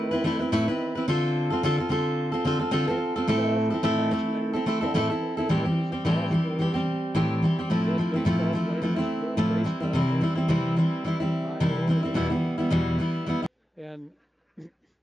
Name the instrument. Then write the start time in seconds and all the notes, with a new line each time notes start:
steel-string acoustic guitar
Already playing: A3 C4 E4
0.11 C4 E4 B4
0.24 A3 C4 E4 B4
0.39 C4 E4 B4
0.52 A2 A3 C4 E4 B4
0.68 C4 E4 B4
0.95 C4 E4 B4
1.08 D3 C4 F4 A4
1.50 C4 F4 A4
1.63 D3 C4 F4 A4
1.78 C4 F4 A4
1.89 D3 C4 F4 A4
2.32 C4 F4 A4
2.45 D3 C4 F4 A4
2.59 C4 F4 A4
2.71 D3 C4 F4 A4
2.88 C4 F4 A4
3.16 C4 F4 A4
3.28 A2 A3 C4 E4 A4
3.70 C4 E4 A4
3.83 A2 A3 C4 E4 A4
4.11 A3 C4 E4 A4
4.53 C4 E4 A4
4.66 A3 C4 E4 A4
4.81 C4 E4 A4
4.94 A2 A3 C4 E4 A4
5.09 C4 E4 A4
5.37 C4 E4 A4
5.49 A2 E3 G3 C4 G4
5.65 G3 C4 G4
5.92 G3 C4 G4
6.05 A2 E3 G3 C4 G4
6.31 E3 G3 C4 G4
6.59 E3 G3 C4 G4
6.74 G3 C4 G4
7.15 A2 E3 G3 C4 G4
7.42 E3 G3 C4 G4
7.59 G3 C4 G4
7.70 A2 F3 A3 C4 E4
7.98 F3 A3 C4 E4
8.14 A3 C4 E4
8.25 A2 F3 A3 C4 E4
8.53 F3 A3 C4 E4
8.82 F3 A3 C4 E4
8.96 A3 C4 E4
9.37 A2 F3 A3 C4 E4
9.64 E3 G3 C4 E4
9.80 G3 C4 E4
9.93 C3 E3 G3 C4 E4
10.21 E3 G3 C4 E4
10.35 G3 C4 E4
10.48 C3 E3 G3 C4 E4
10.76 E3 G3 C4 E4
11.04 E3 G3 C4 E4
11.20 G3 C4 E4
11.60 C3 E3 G3 C4 E4
11.88 E3 G3 C4 E4
12.03 G3 C4 E4
12.14 E2 B2 E3 G3 B3 E4
12.29 E3 G3 B3 E4
12.58 E3 G3 B3 E4
12.70 E2 B2 E3 G3 B3 E4
12.98 E3 G3 B3 E4
13.26 E3 G3 B3 E4
13.42 B3 E4